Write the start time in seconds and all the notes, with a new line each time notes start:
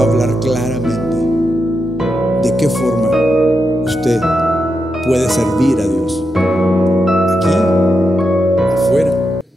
Already playing: A1 B3 E4 B4 C#5 E5 B5 C#6 E6
0.84 B3 E4
1.99 B1 B4 B5
2.75 C#5 C#6
3.12 A#3 D#4 D#5 D#6
3.87 F#5 F#6
4.21 E2 E5 E6
4.94 D#5 D#6
5.25 G#3 D#4 B4
5.30 B5
6.35 F#2 B3 E4 C#5 C#6
7.07 E5 E6
7.43 F#2 B3 E4 D#5 D#6
8.18 C#5 C#6
8.57 B1 B4 B5